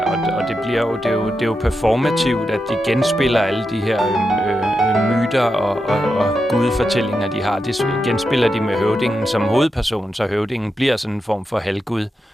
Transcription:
\new Staff \with { instrumentName = "Grand piano" } { \time 6/8 \key e \dorian \tempo 4. = 62 << { g''16 fis''16 e''4 d''4. | b'4 cis''8 d''8 e''4 | a''16 gis''16 fis''8 gis''16 fis''16 e''4. | a'16 b'16 d''16 cis''16 b'8 cis''8 d''4 |
g'8 a'16 b'16 a'8 b'8 cis''16 b'16 cis''16 d''16 | } \\ { e16 g16 cis'16 g'16 cis'16 g'16 fis16 a16 d'16 fis'16 d'16 fis'16 | e16 b16 e'16 g'16 e'16 g'16 e16 b16 e'16 g'16 e'16 g'16 | fis16 a16 dis'16 a'16 dis'16 a'16 g16 b16 e'16 g'16 e'16 g'16 | d16 a16 d'16 fis'16 d'16 fis'16 g16 b16 d'16 fis'16 d'16 fis'16 |
cis16 g16 cis'16 e'16 cis'16 e'16 fis16 a16 cis'16 e'16 cis'16 e'16 | } >> }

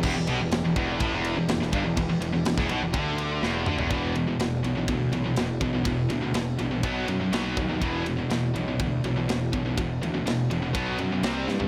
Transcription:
<<
  \new Staff \with { instrumentName = "String section" } { \time 4/4 \key e \minor \tempo 4 = 123 <e g b g'>1~ | <e g b g'>1 | r1 | r1 |
r1 | r1 | }
  \new Staff \with { instrumentName = "Distorted electric guitar" } { \clef bass \time 4/4 \key e \minor e,16 e,16 b,16 e,16 e,16 e,16 e,8 a,16 e,8 e,16 e,16 e,16 g,16 e,16 | e,16 e,16 e,16 e,16 e,16 e,16 b,16 e,16 d4 e,8 d16 e,16 | <e, b, e>8 <e, b,>16 <e, b,>16 <e, b,>8 <e, b,>16 <e, b,>16 <e, b,>8 <e, b,>16 <e, b,>16 <e, b,>8 <e, b,>16 <e, b,>16 | <e, b,>8 <e, b,>16 <e, b,>16 <e, b,>8 <e, b,>16 <e, b,>16 <b, fis b>8 <b, fis>16 <b, fis>16 <b, fis b>8 <b, fis>16 <b, fis>16 |
<e, b, e>8 <e, b,>16 <e, b,>16 <e, b,>8 <e, b,>16 <e, b,>16 <e, b,>8 <e, b,>16 <e, b,>16 <e, b,>8 <e, b,>16 <e, b,>16 | <e, b,>8 <e, b,>16 <e, b,>16 <e, b,>8 <e, b,>16 <e, b,>16 <b, fis b>8 <b, fis>16 <b, fis>16 <c g c'>8 <c g>16 <c g>16 | }
  \new Staff \with { instrumentName = "Distorted electric guitar" } { \clef bass \time 4/4 \key e \minor e,16 e,16 b,16 e,16 e,16 e,16 e,8 a,16 e,8 e,16 e,16 e,16 g,16 e,16 | e,16 e,16 e,16 e,16 e,16 e,16 b,16 e,16 d4 e,8 d16 e,16 | <e, b, e>8 <e, b,>16 <e, b,>16 <e, b,>8 <e, b,>16 <e, b,>16 <e, b,>8 <e, b,>16 <e, b,>16 <e, b,>8 <e, b,>16 <e, b,>16 | <e, b,>8 <e, b,>16 <e, b,>16 <e, b,>8 <e, b,>16 <e, b,>16 <b, fis b>8 <b, fis>16 <b, fis>16 <b, fis b>8 <b, fis>16 <b, fis>16 |
<e, b, e>8 <e, b,>16 <e, b,>16 <e, b,>8 <e, b,>16 <e, b,>16 <e, b,>8 <e, b,>16 <e, b,>16 <e, b,>8 <e, b,>16 <e, b,>16 | <e, b,>8 <e, b,>16 <e, b,>16 <e, b,>8 <e, b,>16 <e, b,>16 <b, fis b>8 <b, fis>16 <b, fis>16 <c g c'>8 <c g>16 <c g>16 | }
  \new Staff \with { instrumentName = "Picked electric bass" } { \clef bass \time 4/4 \key e \minor e,,16 e,,16 b,,16 e,,16 e,,16 e,,16 e,,8 a,,16 e,,8 e,,16 e,,16 e,,16 g,,16 e,,16 | e,,16 e,,16 e,,16 e,,16 e,,16 e,,16 b,,16 e,,16 d,4 e,,8 d,16 e,,16 | e,,4 e,,8 b,,8 d,8 b,,8 e,,8 b,,8 | e,,8 d,8 e,,8 ais,,8 b,,8 fis,8 b,,8 dis,8 |
e,,4 e,,8 b,,8 d,8 b,,8 e,,8 b,,8 | e,,8 d,8 e,,8 e,,8 b,,8 fis,8 c,8 g,8 | }
  \new DrumStaff \with { instrumentName = "Drums" } \drummode { \time 4/4 <cymc bd>8 cymr8 <cymr sn>8 <bd cymr>8 <bd cymr>8 cymr8 <cymr sn>16 sn16 <bd cymr>8 | <bd cymr>8 cymr8 <cymr sn>16 <bd sn>16 cymr8 <bd cymr>8 cymr8 sn8 toml16 tomfh16 | <bd cymr>8 cymr8 <cymr sn>8 cymr8 <bd cymr>8 cymr8 <cymr sn>8 <bd cymr>8 | <bd cymr>8 cymr8 <cymr sn>8 cymr8 <bd cymr>8 cymr8 <cymr sn>8 <bd cymr>8 |
<bd cymr>8 cymr8 <cymr sn>8 cymr8 <bd cymr>8 cymr8 <cymr sn>8 <bd cymr>8 | <bd cymr>8 cymr8 <cymr sn>8 cymr8 <bd cymr>8 cymr8 <cymr sn>8 sn16 tomfh16 | }
>>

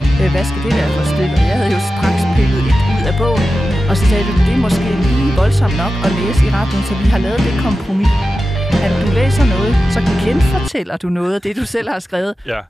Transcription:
<<
  \new Staff \with { instrumentName = "Electric slide guitar" } { \time 4/4 \key g \minor \tempo 4 = 90 r4 bes'16 c''16 d''16 f''16 g''8 g''4 r8 | bes''16 g''16 f''16 d''16 cis''16 c''16 bes'16 g'16 f'8 g'4.~ | g'8 r2. r8 | bes''16 g''16 f''16 d''16 c''16 c''16 bes'16 g'16 f'8 g'4. | }
  \new Staff \with { instrumentName = "Distorted electric guitar" } { \clef bass \time 4/4 \key g \minor cis4 d4 g4 f8 c8 | g,8 g,8 f,8 g,8 bes,8 f,4 c8 | g,8 bes,4 c4 bes,8 c8 r8 | g,8 g,8 f,8 g,8 bes,8 f,4 c8 | }
  \new Staff \with { instrumentName = "Fingered electric bass" } { \clef bass \time 4/4 \key g \minor cis,4 d,4 g,4 f,8 c,8 | g,,8 g,,8 f,,8 g,,8 bes,,8 f,,4 c,8 | g,,8 bes,,4 c,4 bes,,8 c,8 r8 | g,,8 g,,8 f,,8 g,,8 bes,,8 f,,4 c,8 | }
  \new DrumStaff \with { instrumentName = "Drums" } \drummode { \time 4/4 <bd cymr>8 cymr8 <cymr sn>8 cymr8 <bd cymr>8 cymr8 <cymr sn>8 <bd cymr>8 | <bd cymr>8 cymr8 <cymr sn>8 cymr16 sn16 <bd cymr>8 <bd cymr>8 <cymr sn>8 <bd cymr>8 | <bd cymr>8 cymr8 <cymr sn>8 <bd cymr>8 cymr8 <bd cymr>8 <cymr sn>8 cymr8 | <bd cymr>8 cymr8 <cymr sn>16 sn16 cymr16 sn16 <bd cymr>8 <bd cymr>8 <cymr sn>8 <bd cymr>8 | }
>>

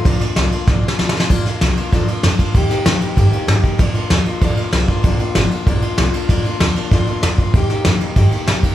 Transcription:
<<
  \new Staff \with { instrumentName = "Steel-string acoustic guitar" } { \time 4/4 \key bes \major \tempo 4 = 192 <bes, f bes d' f'>8 <bes d' f'>8 <f bes d' f'>8 <bes d' f'>8 <bes, f bes d' f'>8 <bes d' f'>8 <f bes d' f'>8 <bes d' f'>8 | <bes, f bes d' f'>8 <bes d' f'>8 <f bes d' f'>8 <bes d' f'>8 <bes, f bes d' f'>8 <bes d' f'>8 <f bes d' f'>8 <bes d' f'>8 | <ees bes ees' g'>8 <bes ees' g'>8 <ees bes ees' g'>8 <bes ees' g'>8 <ees bes ees' g'>8 <bes ees' g'>8 <ees bes ees' g'>8 <bes ees' g'>8 | <bes, f bes d' f'>8 <bes d' f'>8 <f bes d' f'>8 <bes d' f'>8 <bes, f bes d' f'>8 <bes d' f'>8 <f bes d' f'>8 <bes d' f'>8 |
<bes, f bes d' f'>8 <bes d' f'>8 <f bes d' f'>8 <bes d' f'>8 <bes, f bes d' f'>8 <bes d' f'>8 <f bes d' f'>8 <bes d' f'>8 | <bes, f bes d' f'>8 <bes d' f'>8 <f bes d' f'>8 <bes d' f'>8 <bes, f bes d' f'>8 <bes d' f'>8 <f bes d' f'>8 <bes d' f'>8 | <ees bes ees' g'>8 <bes ees' g'>8 <ees bes ees' g'>8 <bes ees' g'>8 <ees bes ees' g'>8 <bes ees' g'>8 <ees bes ees' g'>8 <bes ees' g'>8 | }
  \new Staff \with { instrumentName = "Upright bass" } { \clef bass \time 4/4 \key bes \major bes,,8 r8 c,8 r8 bes,,8 r8 d,8 r8 | r4 c,8 r8 d,8 r8 f,8 r8 | ees,8 r8 bes,8 r8 g,8 r8 aes,8 r8 | bes,8 r8 ees,8 r8 d,8 r8 c,8 r8 |
bes,,8 r8 aes,,8 r8 bes,,8 r8 c,8 r8 | d,8 r8 ees,8 r8 f,8 r8 e,8 r8 | ees,8 r8 f,8 r8 g,8 r8 bes,8 r8 | }
  \new DrumStaff \with { instrumentName = "Drums" } \drummode { \time 4/4 <bd cymr sn>8 <cymr sn>8 <cymr sn>8 cymr8 \tuplet 3/2 { <bd sn>8 r8 sn8 sn8 sn8 sn8 } | <cymc bd>8 <cymr sn>8 <cymr sn>8 cymr8 <bd cymr sn>8 cymr8 <cymr sn>8 <bd cymr>8 | <bd cymr>8 <cymr sn>8 <cymr sn>8 cymr8 <bd cymr sn>8 cymr8 <cymr sn>8 <bd cymr>8 | <bd cymr sn>8 cymr8 <cymr sn>8 cymr8 <bd cymr>8 cymr8 <cymr sn>8 <bd cymr>8 |
<bd cymr>8 cymr8 <cymr sn>8 cymr8 <bd cymr>8 cymr8 <cymr sn>8 cymr8 | <bd cymr sn>8 cymr8 <cymr sn>8 cymr8 <bd cymr sn>8 cymr8 <cymr sn>8 <bd cymr>8 | <bd cymr>8 <cymr sn>8 <cymr sn>8 cymr8 <bd cymr sn>8 cymr8 <cymr sn>8 <bd cymr>8 | }
>>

